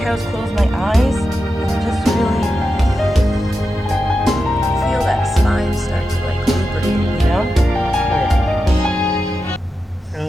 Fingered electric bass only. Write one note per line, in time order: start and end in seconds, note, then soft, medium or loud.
0.00 0.54 G#1 medium
0.58 0.92 D2 medium
0.94 1.64 D#2 medium
1.68 2.02 D2 medium
2.05 2.75 D#2 medium
2.79 3.13 G1 medium
3.16 3.86 G#1 medium
3.90 4.24 G1 medium
4.26 4.96 C2 loud
5.00 5.34 G1 medium
5.37 6.06 F1 loud
6.10 7.21 F1 medium
7.21 7.54 G#1 medium
7.56 8.26 A#1 medium
8.31 8.64 G#1 medium